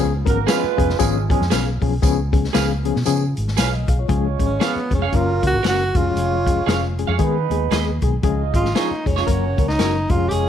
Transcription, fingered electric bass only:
0.00 0.22 C#2 loud
0.26 0.44 G#1 medium
0.64 muted fingered electric bass stroke soft
0.78 0.96 F1 medium
0.99 1.34 G#1 loud
1.40 1.49 F2 medium
1.52 1.78 B1 medium
1.81 2.00 B1 medium
2.03 2.47 C#2 loud
2.55 2.90 C#2 medium
2.97 3.05 B2 medium
3.07 3.33 C#3 loud
3.38 3.55 G#1 medium
3.58 3.84 B1 medium
3.88 4.06 B1 medium
4.09 4.35 C#2 medium
4.39 4.58 G#1 medium
4.76 muted fingered electric bass stroke soft
4.91 5.09 F1 medium
5.12 5.39 F#1 loud
5.43 5.52 C#2 medium
5.53 5.63 G#1 medium
5.64 5.91 F#1 medium
5.95 6.13 F1 medium
6.15 6.60 F1 medium
6.67 7.03 F1 medium
7.08 7.18 F2 medium
7.19 7.46 D#3 loud
7.50 7.69 D#2 medium
7.71 7.98 D#2 medium
8.02 8.21 B1 medium
8.23 8.50 C#2 medium
8.54 8.72 G#1 medium
8.91 muted fingered electric bass stroke soft
9.06 9.24 F1 medium
9.27 9.54 F#1 medium
9.58 9.76 C#2 medium
9.79 10.05 F#1 medium
10.10 10.28 F1 medium
10.32 10.48 F1 medium

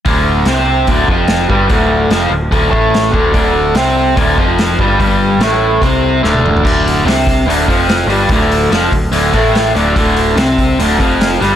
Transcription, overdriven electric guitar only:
0.05 0.46 D2 medium
0.05 0.46 D3 medium
0.47 0.87 C3 medium
0.47 0.88 C4 medium
0.88 1.08 D2 medium
0.88 1.09 D3 loud
1.09 1.48 F2 medium
1.09 1.49 F3 loud
1.49 1.68 G2 medium
1.49 1.69 G3 medium
1.69 2.10 D2 medium
1.69 2.11 D3 medium
2.11 2.30 F2 medium
2.11 2.31 F3 loud
2.31 2.48 D2 medium
2.51 2.70 D2 medium
2.51 2.70 D3 loud
2.70 3.12 A2 medium
2.70 3.12 A3 loud
3.12 3.32 D2 medium
3.12 3.32 D3 medium
3.33 3.75 D2 medium
3.33 3.75 D3 loud
3.75 4.16 C3 medium
3.75 4.17 C4 loud
4.16 4.37 D2 medium
4.16 4.37 D3 loud
4.38 4.79 F2 medium
4.38 4.79 F3 loud
4.80 4.98 G2 medium
4.80 4.98 G3 loud
4.99 5.40 G2 medium
4.99 5.40 G3 medium
5.41 5.81 A2 medium
5.41 5.82 A3 medium
5.82 6.23 C3 medium
5.82 6.23 C4 loud
6.23 6.62 D2 medium
6.23 6.63 D3 medium
6.63 7.05 D2 medium
6.63 7.05 D3 medium
7.05 7.46 C3 medium
7.05 7.47 C4 medium
7.47 7.67 D2 medium
7.47 7.68 D3 medium
7.68 8.07 F2 medium
7.68 8.09 F3 loud
8.08 8.29 G2 medium
8.08 8.30 G3 medium
8.31 8.71 D2 medium
8.31 8.71 D3 medium
8.71 8.91 F2 medium
8.71 8.92 F3 loud
8.92 9.09 D2 medium
9.12 9.33 D2 medium
9.12 9.34 D3 loud
9.33 9.74 A2 medium
9.33 9.74 A3 loud
9.74 9.94 D2 medium
9.74 9.95 D3 medium
9.96 10.36 D2 medium
9.96 10.37 D3 loud
10.37 10.77 C3 medium
10.37 10.78 C4 medium
10.79 10.99 D2 medium
10.79 10.99 D3 loud
11.00 11.40 F2 medium
11.00 11.40 F3 medium
11.40 11.56 G2 medium
11.40 11.56 G3 medium

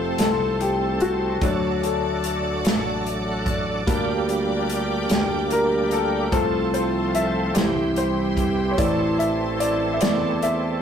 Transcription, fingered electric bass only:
0.00 0.15 F1 medium
0.18 1.37 C2 medium
1.42 2.65 D2 medium
2.65 3.83 A1 medium
3.87 5.06 D2 medium
5.10 6.29 D2 medium
6.32 7.51 C2 medium
7.56 8.75 C2 loud
8.78 9.97 A1 medium
10.01 10.81 E2 medium

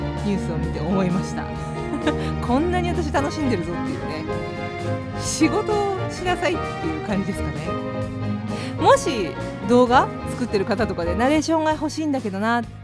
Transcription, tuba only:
0.00 0.28 D2 medium
0.34 0.84 D2 medium
0.90 1.40 D#2 medium
1.47 1.96 D#2 medium
2.02 2.52 D#2 medium
2.59 3.01 D#2 medium
3.15 3.27 G#1 medium
3.43 3.55 G#1 medium
3.72 3.83 G#1 medium
3.99 4.11 G#1 medium
4.28 4.39 G#1 medium
4.56 4.67 G#1 medium
4.84 4.95 G#1 medium
5.12 5.23 G#1 medium
5.40 5.51 A#1 medium
5.69 5.80 A#1 medium
5.97 6.08 A#1 medium
6.25 6.36 A#1 medium
6.52 6.64 D#2 medium
6.80 6.92 D#2 medium
7.09 7.20 D#2 medium
7.38 7.49 D#2 medium
7.66 7.77 G#1 medium
7.94 8.05 G#1 medium
8.21 8.33 G#1 medium
8.49 8.61 G#1 medium
8.78 8.89 A#1 medium
9.06 9.17 A#1 medium
9.34 9.46 A#1 medium
9.63 9.74 A#1 medium
9.91 10.02 D#2 medium
10.19 10.31 D#2 medium
10.48 10.59 D#2 medium
10.77 10.88 D#2 medium
11.06 11.18 D#2 medium
11.35 11.39 D#2 medium

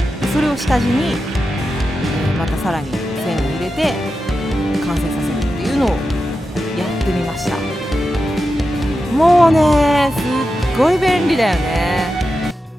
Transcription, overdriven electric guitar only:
0.22 0.44 C3 loud
0.22 0.44 G3 loud
0.22 0.44 C4 medium
0.45 muted overdriven electric guitar stroke medium
0.68 0.89 G2 medium
0.68 0.90 D3 loud
0.68 0.90 G3 loud
0.90 1.12 C3 medium
0.90 1.12 G3 medium
0.90 1.12 C4 medium
1.13 muted overdriven electric guitar stroke medium
1.35 1.57 G2 loud
1.35 1.57 D3 loud
1.35 1.57 G3 loud
1.57 2.02 F2 medium
1.57 2.02 C3 medium
1.57 2.02 F3 medium
2.03 2.47 G2 medium
2.03 2.47 D3 loud
2.03 2.48 G3 loud
2.48 2.70 D3 medium
2.48 2.70 A3 medium
2.48 2.70 D4 loud
2.71 muted overdriven electric guitar stroke medium
2.93 3.38 A3 medium
2.93 3.38 E4 loud
2.93 3.39 A4 loud
3.39 3.61 C4 medium
3.39 3.61 G4 medium
3.39 3.61 C5 medium
3.84 4.06 G3 loud
3.84 4.06 D4 loud
3.84 4.06 G4 loud
4.07 muted overdriven electric guitar stroke medium
4.29 4.51 D3 loud
4.29 4.51 A3 loud
4.29 4.51 D4 loud
4.52 4.74 G3 loud
4.52 4.74 D4 loud
4.52 4.74 G4 loud
4.75 muted overdriven electric guitar stroke medium
4.97 5.41 D3 medium
4.97 5.42 A3 loud
4.97 5.42 D4 loud
5.41 5.87 F3 medium
5.41 5.87 C4 loud
5.41 5.87 F4 loud
5.87 6.08 D3 medium
5.87 6.09 A3 medium
5.87 6.09 D4 loud
6.10 6.32 D3 medium
6.10 6.32 A3 loud
6.10 6.33 D4 loud
6.33 muted overdriven electric guitar stroke medium
6.56 7.01 A3 medium
6.56 7.01 E4 loud
6.56 7.01 A4 loud
7.02 7.23 C4 medium
7.02 7.24 G4 medium
7.02 7.24 C5 medium
7.47 7.69 G3 loud
7.47 7.69 D4 loud
7.47 7.69 G4 loud
7.70 muted overdriven electric guitar stroke medium
7.91 8.13 D3 medium
7.91 8.14 A3 medium
7.91 8.13 D4 loud
8.14 8.36 G3 loud
8.14 8.36 D4 loud
8.14 8.36 G4 medium
8.37 muted overdriven electric guitar stroke medium
8.59 8.81 D3 medium
8.59 8.81 A3 medium
8.59 8.82 D4 loud
8.82 9.26 C3 medium
8.82 9.27 G3 medium
8.82 9.27 C4 loud
9.26 9.70 D3 loud
9.26 9.71 A3 loud
9.26 9.71 D4 loud
9.72 9.94 D3 medium
9.72 9.94 A3 loud
9.72 9.94 D4 medium
9.95 muted overdriven electric guitar stroke medium
10.17 10.61 A3 loud
10.17 10.62 E4 medium
10.17 10.62 A4 loud
10.62 10.84 C4 medium
10.62 10.84 G4 medium
10.62 10.85 C5 medium
11.08 11.30 G3 medium
11.08 11.30 D4 loud
11.08 11.30 G4 loud
11.32 muted overdriven electric guitar stroke medium
11.53 11.75 D3 medium
11.53 11.76 A3 loud
11.53 11.75 D4 loud
11.76 11.98 G3 loud
11.76 11.98 D4 medium
11.76 11.98 G4 loud
11.99 muted overdriven electric guitar stroke medium
12.22 12.51 D3 medium
12.22 12.51 A3 medium
12.22 12.51 D4 loud

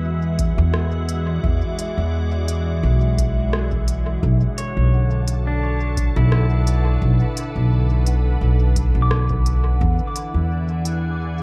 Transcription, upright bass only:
0.00 0.54 E2 medium
0.58 1.41 E2 medium
1.44 1.60 E2 medium
1.98 2.80 E2 medium
2.83 4.20 B1 medium
4.23 4.39 B1 medium
4.77 6.12 B1 medium
6.16 6.99 B1 loud
7.02 7.18 B1 medium
7.56 8.38 B1 medium
8.41 8.91 B1 medium
8.95 9.78 B1 medium
9.81 9.97 E2 medium
10.34 11.42 E2 medium

